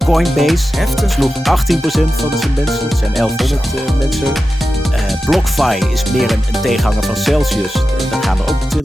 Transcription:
Already playing: string machine G5
0.01 fm bass C2, fm electric piano C4 G4 A#4 C5 D#5, grand piano F5, kick, closed hi-hat, shaker
0.15 closed hi-hat
0.25 fm bass C3, open hi-hat, shaker
0.39 fm bass C3, fm electric piano C4 G4 A#4 C5 G5, closed hi-hat, shaker
0.49 fm bass C2, kick, snare, clap, closed hi-hat, shaker
0.63 snare, closed hi-hat, shaker
0.74 fm bass C3, fm electric piano C4 G4 A#4 C5 F5, kick, closed hi-hat, open hi-hat, shaker
0.87 fm bass C3, closed hi-hat, shaker
0.98 fm bass C2, fm electric piano C4 G4 A#4 C5 D#5, grand piano F5, kick, closed hi-hat, shaker
1.11 cross-stick, clap, closed hi-hat, shaker
1.22 fm bass C3, closed hi-hat, open hi-hat, shaker
1.36 fm bass C3, closed hi-hat, shaker
1.46 fm bass C2, kick, snare, clap, closed hi-hat, shaker
1.60 closed hi-hat, shaker
1.70 fm bass C3, closed hi-hat, open hi-hat, shaker
1.84 cross-stick, closed hi-hat, shaker
1.95 fm bass A#1, fm electric piano A#3 F4 A4 A#4 D5, kick, closed hi-hat, shaker
2.08 closed hi-hat
2.19 fm bass A#2, closed hi-hat, open hi-hat, shaker
2.32 fm bass A#2, fm electric piano A#3 F4 A4 A#4 G5, closed hi-hat, shaker
2.43 fm bass A#1, kick, snare, clap, closed hi-hat, shaker
2.57 closed hi-hat, shaker
2.67 fm bass A#2, fm electric piano A#3 F4 A4 A#4 F5, closed hi-hat, open hi-hat, shaker
2.81 fm bass A#2, closed hi-hat, shaker
2.91 fm bass A#1, fm electric piano A#3 F4 A4 A#4 D5, kick, closed hi-hat, shaker
3.05 cross-stick, closed hi-hat, shaker
3.16 fm bass A#2, closed hi-hat, open hi-hat, shaker
3.29 fm bass A#2, closed hi-hat, shaker
3.40 fm bass A#1, kick, snare, clap, closed hi-hat, shaker
3.53 closed hi-hat, shaker
3.64 fm bass D#1, closed hi-hat, open hi-hat, shaker
3.77 cross-stick, closed hi-hat, shaker
3.88 fm bass D#2, fm electric piano D#3 D#4 G4 A#4 D5, kick, closed hi-hat, shaker
4.02 closed hi-hat, shaker
4.12 fm bass D#1, open hi-hat, shaker
4.26 fm bass D#1, fm electric piano D#3 D#4 G4 A#4 F5, closed hi-hat, shaker
4.37 fm bass D#2, kick, snare, clap, closed hi-hat, shaker
4.50 snare, closed hi-hat, shaker
4.61 fm bass D#1, fm electric piano D#3 D#4 G4 A#4 D#5, kick, closed hi-hat, open hi-hat, shaker
4.74 fm bass D#1, closed hi-hat, shaker
4.85 fm bass D#2, fm electric piano D#3 D#4 G4 A#4 D5, kick, closed hi-hat, shaker
4.98 cross-stick, clap, closed hi-hat, shaker
5.09 fm bass D#1, closed hi-hat, open hi-hat, shaker
5.23 fm bass D#1, closed hi-hat, shaker
5.33 fm bass D#2, kick, snare, clap, closed hi-hat, shaker
5.47 closed hi-hat, shaker
5.58 fm bass D#1, closed hi-hat, open hi-hat, shaker
5.71 cross-stick, closed hi-hat, shaker
5.82 fm bass G1, fm electric piano G3 G4 A#4 D5 F5, grand piano C5, kick, closed hi-hat, tambourine, shaker
5.95 closed hi-hat, tambourine
6.06 fm bass G2, closed hi-hat, open hi-hat, tambourine, shaker
6.19 fm bass G2, fm electric piano G3 G4 A#4 D5 A5, closed hi-hat, tambourine, shaker
6.30 fm bass G1, kick, snare, clap, closed hi-hat, shaker
6.44 closed hi-hat, shaker
6.54 fm bass G2, fm electric piano G3 G4 A#4 D5 G5, closed hi-hat, open hi-hat, tambourine, shaker
6.68 fm bass G2, closed hi-hat, tambourine, shaker
6.78 fm bass G1, fm electric piano G3 G4 A#4 D5 F5, kick, closed hi-hat, tambourine, shaker
6.92 cross-stick, closed hi-hat, tambourine, shaker
7.03 fm bass G2, grand piano D5, closed hi-hat, open hi-hat, tambourine, shaker
7.16 fm bass G2, closed hi-hat, tambourine, shaker
7.27 fm bass G1, kick, snare, clap, closed hi-hat, shaker
7.40 grand piano C5, closed hi-hat, shaker
7.51 fm bass G2, grand piano C5, closed hi-hat, open hi-hat, tambourine, shaker
7.64 cross-stick, closed hi-hat, tambourine, shaker
7.75 fm bass C2, fm electric piano C4 G4 A#4 C5 D#5, grand piano C5, kick, closed hi-hat, tambourine, shaker
7.89 grand piano C5, closed hi-hat, tambourine
7.99 fm bass C3, open hi-hat, tambourine, shaker
8.13 fm bass C3, fm electric piano C4 G4 A#4 C5 G5, grand piano A#4, closed hi-hat, tambourine, shaker
8.24 fm bass C2, kick, snare, clap, closed hi-hat, tambourine, shaker
8.37 snare, closed hi-hat, shaker
8.48 fm bass C3, fm electric piano C4 G4 A#4 C5 F5, kick, closed hi-hat, open hi-hat, tambourine, shaker
8.61 fm bass C3, closed hi-hat, tambourine, shaker
8.71 fm bass C2, fm electric piano C4 G4 A#4 C5 D#5, kick, closed hi-hat, tambourine, shaker

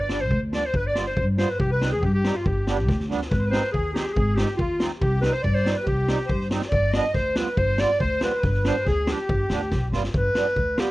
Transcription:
Already playing: upright bass G1, accordion D5
0.00 clarinet D5
0.09 accordion G3 B3 D4, snare
0.21 clarinet C5, accordion C5
0.31 upright bass D2, kick
0.52 accordion G3 B3 D4 D5, clarinet D5, snare
0.65 accordion C5, clarinet C5
0.74 upright bass G1, accordion B4, clarinet B4, kick
0.87 accordion D5, clarinet D5
0.95 accordion G3 B3 F4, snare
1.05 accordion C5, clarinet C5
1.17 upright bass G2, kick
1.37 accordion G3 B3 F4 C5, clarinet C5, snare
1.50 clarinet B4
1.59 upright bass C2, accordion G4 G#4, clarinet G4, kick
1.70 accordion B4, clarinet B4
1.81 accordion G3 C4 D#4, snare
1.92 clarinet G#4, accordion G#4
2.01 upright bass G2, accordion G4, clarinet G4, kick
2.14 clarinet G4
2.24 accordion G3 C4 D#4, snare
2.34 accordion F4, clarinet F4
2.42 upright bass G1, accordion G4, kick
2.48 clarinet G4
2.67 accordion G3 B3 D4, snare
2.88 upright bass D2, kick, snare
3.00 snare
3.09 accordion G3 B3 D4, snare
3.21 snare
3.29 upright bass G#1, accordion B4, clarinet B4, kick, snare
3.38 accordion C5
3.45 accordion B4
3.51 accordion G#3 C4 D#4, clarinet C5, snare
3.72 upright bass D#2, clarinet G#4, accordion G#4, kick
3.93 accordion G#3 C4 D#4, clarinet G4, snare
4.13 upright bass G#1, clarinet G#4, accordion G#4, kick
4.35 accordion G#3 C4 D#4 G4, clarinet G4, snare
4.57 upright bass D#2, clarinet F4, accordion F4, kick
4.80 accordion G#3 C4 D#4, snare
5.00 upright bass C2, clarinet G4, accordion G4, kick
5.21 accordion G3 C4 D#4 B4, clarinet B4, snare
5.32 accordion C5, clarinet C5
5.42 upright bass G2, accordion D5, clarinet D5, kick
5.54 clarinet C5, snare
5.64 accordion G3 C4 D#4, snare
5.72 accordion B4, clarinet C5
5.77 clarinet B4
5.83 upright bass C2, accordion G4, kick
5.87 clarinet G4
6.07 accordion G3 C4 D#4, snare
6.26 upright bass G2, accordion C5, kick
6.41 snare
6.51 accordion G3 C4 D#4, snare
6.61 snare
6.68 upright bass G1, accordion D5, clarinet D5, kick
6.90 accordion G3 B3 D#5, clarinet D#5, snare
6.94 accordion D4
7.14 upright bass D2, clarinet C5, accordion C5, kick, snare
7.35 accordion G3 B3 F4 B4, clarinet B4, snare
7.57 upright bass G1, clarinet C5, accordion C5, kick
7.78 accordion G3 B3 F4 D5, clarinet D5, snare
8.00 upright bass D2, accordion C5, clarinet C5, kick
8.21 accordion G3 B3 F4, clarinet B4, snare
8.34 accordion C5
8.39 accordion B4, snare
8.43 upright bass G1, clarinet B4, kick
8.54 snare
8.64 accordion G3 B3 D4, clarinet C5, snare
8.78 accordion B4
8.85 upright bass D2, accordion G#4, clarinet G#4, kick, snare
9.06 accordion G3 B3 D4 G4, snare
9.11 clarinet G4
9.29 upright bass G1, kick
9.49 upright bass D2, accordion G3 B3 D4, snare
9.71 upright bass B1, kick, snare
9.92 upright bass G1, accordion G3 B3 F4, snare
10.04 snare
10.14 upright bass G1, clarinet B4, kick
10.35 accordion G3 B3 D4, snare
10.56 upright bass D2, kick
10.77 accordion G3 B3 F4, clarinet G4, snare

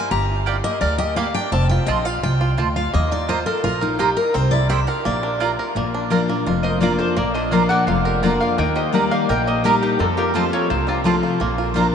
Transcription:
Already playing: five-string banjo E4 A#4, steel-string acoustic guitar G#5
0.11 upright bass G1, five-string banjo G4, steel-string acoustic guitar A#5
0.46 mandolin A#3 G4 D5 G5, five-string banjo G4
0.64 five-string banjo A#3, steel-string acoustic guitar D#5
0.81 upright bass D2, five-string banjo A#4, steel-string acoustic guitar D5
0.98 five-string banjo G4, steel-string acoustic guitar D#5
1.16 mandolin A#3 G4 D5 G5, five-string banjo A#3, steel-string acoustic guitar F5
1.34 five-string banjo D4, steel-string acoustic guitar G5
1.52 upright bass F1, five-string banjo C4, steel-string acoustic guitar A5
1.69 five-string banjo F4, steel-string acoustic guitar G5
1.86 upright bass A#1, mandolin C4 F4 C5 A5, five-string banjo F4, steel-string acoustic guitar D#5
2.05 five-string banjo F4, steel-string acoustic guitar F5
2.23 upright bass C2, five-string banjo F4, steel-string acoustic guitar G5
2.41 five-string banjo F4
2.58 upright bass D2, mandolin C4 F4 C5 A5, five-string banjo F4
2.76 five-string banjo F4, steel-string acoustic guitar F5
2.94 upright bass D#2, five-string banjo A#3, steel-string acoustic guitar D#5
3.12 five-string banjo D#4, steel-string acoustic guitar D5
3.28 mandolin A#3 F4 D#5 A#5, five-string banjo F4, steel-string acoustic guitar C5
3.46 steel-string acoustic guitar A4, five-string banjo A#4
3.64 upright bass A#1, five-string banjo F4, steel-string acoustic guitar A#4
3.81 steel-string acoustic guitar D#4, five-string banjo A#4
3.99 mandolin A#3 F4 D#5 A#5, five-string banjo D#4, steel-string acoustic guitar G4
4.17 steel-string acoustic guitar A#4, five-string banjo A#4
4.34 upright bass C2, five-string banjo C4, steel-string acoustic guitar C5
4.51 five-string banjo E4, steel-string acoustic guitar D5
4.69 mandolin C4 E4 C5 G5, five-string banjo G4, steel-string acoustic guitar E5
4.87 five-string banjo A#4, steel-string acoustic guitar F5
5.05 upright bass A#1, five-string banjo A#3, steel-string acoustic guitar D5
5.23 five-string banjo D4
5.40 mandolin A#3 F4 D5 A#5, five-string banjo F4
5.59 five-string banjo A#4
5.75 upright bass A#1, steel-string acoustic guitar A#2, five-string banjo A#3
5.95 five-string banjo D4
6.10 steel-string acoustic guitar F3 A#3 D4 F4, mandolin A#3 F4 D5 A#5, five-string banjo A#4
6.28 five-string banjo A#3, steel-string acoustic guitar D4 F4
6.46 upright bass F1, steel-string acoustic guitar F2, five-string banjo F4
6.63 five-string banjo A#4, resonator guitar played with a steel bar C5, mandolin D#5
6.81 steel-string acoustic guitar F3 A#3 D4 F4, mandolin A#3 F4 D5 A#5, five-string banjo F4, resonator guitar played with a steel bar A#4
6.98 five-string banjo A#3, resonator guitar played with a steel bar A4, mandolin C5
7.16 upright bass A#1, steel-string acoustic guitar A#2, five-string banjo A#3, resonator guitar played with a steel bar A#4, mandolin D5
7.34 five-string banjo D4, resonator guitar played with a steel bar C5, mandolin D#5
7.51 steel-string acoustic guitar F3 A#3 D4 F4, mandolin A#3 F4 D5 F5 A#5, five-string banjo A#4, resonator guitar played with a steel bar D5
7.69 five-string banjo A#3, resonator guitar played with a steel bar D5, mandolin F#5
7.87 upright bass F1, steel-string acoustic guitar F2, five-string banjo F4, resonator guitar played with a steel bar D5, mandolin F5
8.05 resonator guitar played with a steel bar G4, five-string banjo A#4, mandolin A#4
8.23 steel-string acoustic guitar F3 A#3 D4 F4, mandolin A#3 F4 D5 A#5, five-string banjo F4, resonator guitar played with a steel bar A#4
8.40 five-string banjo A#3, resonator guitar played with a steel bar D5, mandolin F5
8.58 upright bass D#2, steel-string acoustic guitar D#3, five-string banjo A#3, resonator guitar played with a steel bar D#5, mandolin G5
8.75 five-string banjo G4, resonator guitar played with a steel bar C5, mandolin D#5
8.93 steel-string acoustic guitar G3 A#3 D#4 G4, mandolin A#3 G4 D5 D#5 A#5, five-string banjo D#4, resonator guitar played with a steel bar A#4
9.11 five-string banjo A#3, resonator guitar played with a steel bar D5, mandolin F5
9.29 upright bass A#1, steel-string acoustic guitar A#2, five-string banjo A#4, resonator guitar played with a steel bar D#5, mandolin G5
9.47 five-string banjo A#3, resonator guitar played with a steel bar C5, mandolin D#5
9.64 steel-string acoustic guitar G3 A#3 D#4 G4, mandolin A#3 G4 A#4 D#5 A#5, resonator guitar played with a steel bar G4, five-string banjo A#4
9.82 five-string banjo D#4, resonator guitar played with a steel bar D#4, mandolin G4
9.99 upright bass F2, steel-string acoustic guitar F2, five-string banjo C4, resonator guitar played with a steel bar F4, mandolin A4
10.17 five-string banjo F4, resonator guitar played with a steel bar G4, mandolin A#4
10.34 steel-string acoustic guitar F3 A3 C4 F4, mandolin C4 F4 C5 A5, five-string banjo F4, resonator guitar played with a steel bar A4
10.53 five-string banjo F4, resonator guitar played with a steel bar A4, mandolin C#5
10.70 upright bass C2, steel-string acoustic guitar C3, five-string banjo F4, resonator guitar played with a steel bar A4, mandolin C5
10.87 five-string banjo C4, resonator guitar played with a steel bar D4, mandolin F4
11.04 steel-string acoustic guitar F3 A3 C4 F4, mandolin C4 F4 C5 A5, five-string banjo F4
11.23 five-string banjo F4
11.40 upright bass A#1, steel-string acoustic guitar A#2, five-string banjo A#3
11.58 five-string banjo F4
11.74 steel-string acoustic guitar F3 A#3 D4 F4, mandolin A#3 F4 D5 A#5, five-string banjo D4

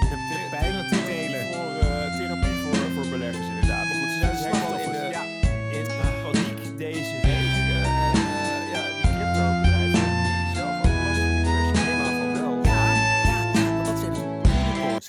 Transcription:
0.02 steel-string acoustic guitar C3, fiddle A5, kick, closed hi-hat
0.32 steel-string acoustic guitar C4, closed hi-hat
0.62 steel-string acoustic guitar G4, fiddle G5, kick, closed hi-hat
0.92 steel-string acoustic guitar G3, fiddle E5, snare, closed hi-hat
1.22 steel-string acoustic guitar C4, closed hi-hat
1.52 steel-string acoustic guitar G4, fiddle F5, closed hi-hat
1.82 steel-string acoustic guitar F2, kick, closed hi-hat
2.12 steel-string acoustic guitar C4, closed hi-hat
2.43 steel-string acoustic guitar A4, fiddle D5, kick, closed hi-hat
2.72 steel-string acoustic guitar F3, fiddle C5, snare, closed hi-hat
3.03 steel-string acoustic guitar C4, closed hi-hat
3.33 steel-string acoustic guitar A4, fiddle A5, closed hi-hat
3.63 steel-string acoustic guitar E3, fiddle G#5, kick, closed hi-hat
3.93 steel-string acoustic guitar E4, closed hi-hat
4.22 steel-string acoustic guitar G#4, fiddle F#5, kick, closed hi-hat
4.53 steel-string acoustic guitar G#3, snare, closed hi-hat
4.83 steel-string acoustic guitar E4, closed hi-hat
5.13 steel-string acoustic guitar G#4, fiddle E5, closed hi-hat
5.43 steel-string acoustic guitar A2, fiddle C#5, kick, closed hi-hat
5.73 steel-string acoustic guitar A#3, closed hi-hat
5.89 steel-string acoustic guitar C#4
6.04 steel-string acoustic guitar E4, kick, closed hi-hat
6.34 steel-string acoustic guitar A3, snare, closed hi-hat
6.64 steel-string acoustic guitar C#4, closed hi-hat
6.94 steel-string acoustic guitar E4, fiddle E5, closed hi-hat
7.23 upright bass C2, twelve-string acoustic guitar C3 E3 G3 C4 E4, steel-string acoustic guitar C3, fiddle G5, kick, crash
7.53 steel-string acoustic guitar G3, twelve-string acoustic guitar G3 C4 E4, closed hi-hat
7.84 twelve-string acoustic guitar E3 G3 C4 E4, steel-string acoustic guitar E4, fiddle A#5, closed hi-hat
8.14 steel-string acoustic guitar G2, twelve-string acoustic guitar C3 E3 G3 C4 E4, fiddle A5, snare, closed hi-hat
8.44 twelve-string acoustic guitar E3 G3 C4 E4, steel-string acoustic guitar E4, closed hi-hat
8.74 twelve-string acoustic guitar G3 C4 E4, steel-string acoustic guitar G4, fiddle G5, closed hi-hat
9.04 twelve-string acoustic guitar F2 C3 F3 A3 C4 F4, upright bass F2, steel-string acoustic guitar F2, fiddle F5, kick, closed hi-hat
9.34 steel-string acoustic guitar F3, twelve-string acoustic guitar F3 A3 C4 F4, closed hi-hat
9.64 upright bass F2, twelve-string acoustic guitar F3 A3 C4 F4, steel-string acoustic guitar F4, fiddle G5, kick, closed hi-hat
9.94 twelve-string acoustic guitar F2 C3 F3 A3 C4 F4, steel-string acoustic guitar A#2, fiddle A5, snare, closed hi-hat
10.24 steel-string acoustic guitar C3, twelve-string acoustic guitar F3 A3 C4 F4, closed hi-hat
10.54 steel-string acoustic guitar D3, twelve-string acoustic guitar F3 A3 C4 F4, fiddle F5, closed hi-hat
10.83 twelve-string acoustic guitar E2 B2 E3 G#3 B3 E4, upright piano E2 E3 B3 E4 G#4 E5, upright bass E2, steel-string acoustic guitar E3, trombone B3, fiddle G#5, kick, closed hi-hat
11.14 twelve-string acoustic guitar E3 G#3 B3 E4, steel-string acoustic guitar G#3, closed hi-hat
11.44 twelve-string acoustic guitar E3 G#3 B3 E4, steel-string acoustic guitar G#4, fiddle A#5, closed hi-hat
11.74 twelve-string acoustic guitar E2 B2 E3 G#3 B3 E4, steel-string acoustic guitar E3, fiddle G#5, snare, closed hi-hat
12.03 twelve-string acoustic guitar E3 G#3 B3 E4, steel-string acoustic guitar G#4, closed hi-hat
12.34 twelve-string acoustic guitar E3 G#3 B3 E4, steel-string acoustic guitar G#4, closed hi-hat
12.63 upright bass A1, upright piano A1 A2 C#4 A4 E5, twelve-string acoustic guitar A2 E3 A3 C#4 E4, steel-string acoustic guitar A2, trombone C#4, fiddle A5, kick, closed hi-hat
12.93 steel-string acoustic guitar A3, twelve-string acoustic guitar A3 C#4 E4, closed hi-hat
13.25 upright bass A1, twelve-string acoustic guitar A3 C#4, trombone F4, kick, closed hi-hat
13.54 twelve-string acoustic guitar A2 E3 A3 C#4 E4, steel-string acoustic guitar E3, trombone E4, snare, closed hi-hat
13.85 twelve-string acoustic guitar E3 A3 C#4 E4, steel-string acoustic guitar E4, closed hi-hat
14.14 twelve-string acoustic guitar A3 C#4 E4, trombone C#4, steel-string acoustic guitar A4, closed hi-hat
14.43 upright piano C2 C3 E3 G3 C4 C5 G5, upright bass C2, twelve-string acoustic guitar C3 E3 G3 C4 E4, trombone E4, string section G4 C5 G5 C6, kick, crash, tambourine
14.75 twelve-string acoustic guitar G3 C4 E4, ride, tambourine
14.90 tambourine

